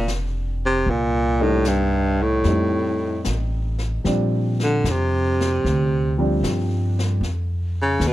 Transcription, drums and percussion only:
0, 0, Header, 1, 2, 480
1, 0, Start_track
1, 0, Key_signature, -2, "major"
1, 0, Tempo, 792602
1, 523, Time_signature, 4, 2, 24, 8
1, 4920, End_track
2, 0, Start_track
2, 0, Title_t, "Drums"
2, 49, Note_on_c, 9, 38, 43
2, 49, Note_on_c, 9, 44, 47
2, 109, Note_off_c, 9, 38, 0
2, 109, Note_off_c, 9, 44, 0
2, 525, Note_on_c, 9, 25, 34
2, 997, Note_on_c, 9, 38, 42
2, 997, Note_on_c, 9, 44, 49
2, 1057, Note_off_c, 9, 38, 0
2, 1057, Note_off_c, 9, 44, 0
2, 1476, Note_off_c, 9, 25, 0
2, 1476, Note_on_c, 9, 25, 33
2, 1476, Note_on_c, 9, 38, 26
2, 1537, Note_off_c, 9, 38, 0
2, 1965, Note_on_c, 9, 38, 43
2, 1965, Note_on_c, 9, 44, 47
2, 2026, Note_off_c, 9, 38, 0
2, 2026, Note_off_c, 9, 44, 0
2, 2292, Note_on_c, 9, 38, 25
2, 2353, Note_off_c, 9, 38, 0
2, 2453, Note_off_c, 9, 25, 0
2, 2453, Note_on_c, 9, 25, 39
2, 2453, Note_on_c, 9, 38, 37
2, 2513, Note_off_c, 9, 38, 0
2, 2783, Note_on_c, 9, 38, 31
2, 2844, Note_off_c, 9, 38, 0
2, 2938, Note_on_c, 9, 38, 52
2, 2938, Note_on_c, 9, 44, 48
2, 2999, Note_off_c, 9, 38, 0
2, 2999, Note_off_c, 9, 44, 0
2, 3273, Note_on_c, 9, 38, 35
2, 3334, Note_off_c, 9, 38, 0
2, 3426, Note_off_c, 9, 25, 0
2, 3426, Note_on_c, 9, 25, 37
2, 3426, Note_on_c, 9, 38, 36
2, 3487, Note_off_c, 9, 38, 0
2, 3899, Note_on_c, 9, 38, 54
2, 3899, Note_on_c, 9, 44, 51
2, 3959, Note_off_c, 9, 38, 0
2, 3959, Note_off_c, 9, 44, 0
2, 4233, Note_on_c, 9, 38, 35
2, 4293, Note_off_c, 9, 38, 0
2, 4379, Note_off_c, 9, 25, 0
2, 4379, Note_on_c, 9, 25, 42
2, 4379, Note_on_c, 9, 38, 36
2, 4440, Note_off_c, 9, 38, 0
2, 4849, Note_on_c, 9, 38, 52
2, 4849, Note_on_c, 9, 44, 48
2, 4910, Note_off_c, 9, 38, 0
2, 4910, Note_off_c, 9, 44, 0
2, 4920, Note_off_c, 9, 25, 0
2, 4920, End_track
0, 0, End_of_file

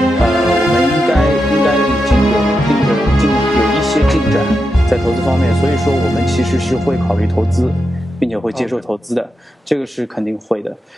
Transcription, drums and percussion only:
0, 0, Header, 1, 2, 480
1, 0, Start_track
1, 0, Key_signature, -4, "minor"
1, 0, Tempo, 478889
1, 1154, Time_signature, 4, 2, 24, 8
1, 10020, End_track
2, 0, Start_track
2, 0, Title_t, "Taiko and cinematic ensemble drums"
2, 195, Note_on_c, 9, 41, 91
2, 295, Note_off_c, 9, 41, 0
2, 671, Note_on_c, 9, 47, 80
2, 771, Note_off_c, 9, 47, 0
2, 912, Note_on_c, 9, 47, 61
2, 1012, Note_off_c, 9, 47, 0
2, 1154, Note_on_c, 9, 41, 112
2, 1254, Note_off_c, 9, 41, 0
2, 1394, Note_on_c, 9, 37, 48
2, 1494, Note_off_c, 9, 37, 0
2, 2112, Note_on_c, 9, 41, 101
2, 2213, Note_off_c, 9, 41, 0
2, 2592, Note_on_c, 9, 47, 76
2, 2692, Note_off_c, 9, 47, 0
2, 2832, Note_on_c, 9, 47, 62
2, 2933, Note_off_c, 9, 47, 0
2, 3072, Note_on_c, 9, 41, 115
2, 3173, Note_off_c, 9, 41, 0
2, 3793, Note_on_c, 9, 37, 40
2, 3893, Note_off_c, 9, 37, 0
2, 4031, Note_on_c, 9, 41, 104
2, 4131, Note_off_c, 9, 41, 0
2, 4274, Note_on_c, 9, 45, 87
2, 4374, Note_off_c, 9, 45, 0
2, 4511, Note_on_c, 9, 48, 104
2, 4611, Note_off_c, 9, 48, 0
2, 4753, Note_on_c, 9, 41, 104
2, 4853, Note_off_c, 9, 41, 0
2, 10020, End_track
0, 0, End_of_file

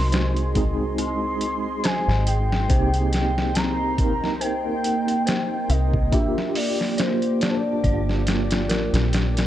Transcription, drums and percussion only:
0, 0, Header, 1, 2, 480
1, 0, Start_track
1, 0, Tempo, 857143
1, 1509, Time_signature, 4, 2, 24, 8
1, 5299, End_track
2, 0, Start_track
2, 0, Title_t, "Drums"
2, 69, Note_on_c, 9, 42, 80
2, 77, Note_on_c, 9, 38, 118
2, 125, Note_off_c, 9, 42, 0
2, 133, Note_off_c, 9, 38, 0
2, 204, Note_on_c, 9, 42, 42
2, 260, Note_off_c, 9, 42, 0
2, 309, Note_on_c, 9, 42, 70
2, 310, Note_on_c, 9, 36, 96
2, 365, Note_off_c, 9, 42, 0
2, 366, Note_off_c, 9, 36, 0
2, 550, Note_on_c, 9, 42, 86
2, 606, Note_off_c, 9, 42, 0
2, 789, Note_on_c, 9, 42, 67
2, 845, Note_off_c, 9, 42, 0
2, 1030, Note_on_c, 9, 42, 86
2, 1038, Note_on_c, 9, 38, 111
2, 1086, Note_off_c, 9, 42, 0
2, 1094, Note_off_c, 9, 38, 0
2, 1173, Note_on_c, 9, 38, 40
2, 1229, Note_off_c, 9, 38, 0
2, 1271, Note_on_c, 9, 42, 69
2, 1327, Note_off_c, 9, 42, 0
2, 1414, Note_on_c, 9, 38, 58
2, 1470, Note_off_c, 9, 38, 0
2, 1511, Note_on_c, 9, 36, 115
2, 1511, Note_on_c, 9, 42, 92
2, 1567, Note_off_c, 9, 36, 0
2, 1567, Note_off_c, 9, 42, 0
2, 1645, Note_on_c, 9, 42, 45
2, 1701, Note_off_c, 9, 42, 0
2, 1752, Note_on_c, 9, 42, 72
2, 1760, Note_on_c, 9, 38, 62
2, 1808, Note_off_c, 9, 42, 0
2, 1816, Note_off_c, 9, 38, 0
2, 1893, Note_on_c, 9, 38, 52
2, 1949, Note_off_c, 9, 38, 0
2, 1990, Note_on_c, 9, 42, 83
2, 1998, Note_on_c, 9, 38, 112
2, 2046, Note_off_c, 9, 42, 0
2, 2054, Note_off_c, 9, 38, 0
2, 2231, Note_on_c, 9, 36, 97
2, 2231, Note_on_c, 9, 42, 69
2, 2287, Note_off_c, 9, 36, 0
2, 2287, Note_off_c, 9, 42, 0
2, 2373, Note_on_c, 9, 38, 41
2, 2429, Note_off_c, 9, 38, 0
2, 2472, Note_on_c, 9, 42, 85
2, 2528, Note_off_c, 9, 42, 0
2, 2713, Note_on_c, 9, 42, 68
2, 2769, Note_off_c, 9, 42, 0
2, 2846, Note_on_c, 9, 42, 45
2, 2902, Note_off_c, 9, 42, 0
2, 2951, Note_on_c, 9, 42, 81
2, 2960, Note_on_c, 9, 38, 111
2, 3007, Note_off_c, 9, 42, 0
2, 3016, Note_off_c, 9, 38, 0
2, 3190, Note_on_c, 9, 42, 72
2, 3246, Note_off_c, 9, 42, 0
2, 3324, Note_on_c, 9, 36, 96
2, 3380, Note_off_c, 9, 36, 0
2, 3431, Note_on_c, 9, 36, 120
2, 3431, Note_on_c, 9, 42, 93
2, 3487, Note_off_c, 9, 36, 0
2, 3487, Note_off_c, 9, 42, 0
2, 3574, Note_on_c, 9, 38, 47
2, 3630, Note_off_c, 9, 38, 0
2, 3671, Note_on_c, 9, 46, 83
2, 3727, Note_off_c, 9, 46, 0
2, 3813, Note_on_c, 9, 38, 40
2, 3869, Note_off_c, 9, 38, 0
2, 3910, Note_on_c, 9, 42, 84
2, 3918, Note_on_c, 9, 38, 114
2, 3966, Note_off_c, 9, 42, 0
2, 3974, Note_off_c, 9, 38, 0
2, 4044, Note_on_c, 9, 42, 43
2, 4100, Note_off_c, 9, 42, 0
2, 4151, Note_on_c, 9, 42, 86
2, 4160, Note_on_c, 9, 38, 107
2, 4207, Note_off_c, 9, 42, 0
2, 4216, Note_off_c, 9, 38, 0
2, 4391, Note_on_c, 9, 36, 87
2, 4392, Note_on_c, 9, 42, 61
2, 4447, Note_off_c, 9, 36, 0
2, 4448, Note_off_c, 9, 42, 0
2, 4534, Note_on_c, 9, 38, 37
2, 4590, Note_off_c, 9, 38, 0
2, 4632, Note_on_c, 9, 42, 79
2, 4640, Note_on_c, 9, 38, 104
2, 4688, Note_off_c, 9, 42, 0
2, 4696, Note_off_c, 9, 38, 0
2, 4766, Note_on_c, 9, 42, 78
2, 4774, Note_on_c, 9, 38, 103
2, 4822, Note_off_c, 9, 42, 0
2, 4830, Note_off_c, 9, 38, 0
2, 4871, Note_on_c, 9, 42, 84
2, 4879, Note_on_c, 9, 38, 105
2, 4927, Note_off_c, 9, 42, 0
2, 4935, Note_off_c, 9, 38, 0
2, 5006, Note_on_c, 9, 42, 72
2, 5014, Note_on_c, 9, 38, 104
2, 5062, Note_off_c, 9, 42, 0
2, 5070, Note_off_c, 9, 38, 0
2, 5112, Note_on_c, 9, 42, 77
2, 5121, Note_on_c, 9, 38, 104
2, 5168, Note_off_c, 9, 42, 0
2, 5177, Note_off_c, 9, 38, 0
2, 5247, Note_on_c, 9, 42, 85
2, 5255, Note_on_c, 9, 38, 104
2, 5299, Note_off_c, 9, 38, 0
2, 5299, Note_off_c, 9, 42, 0
2, 5299, End_track
0, 0, End_of_file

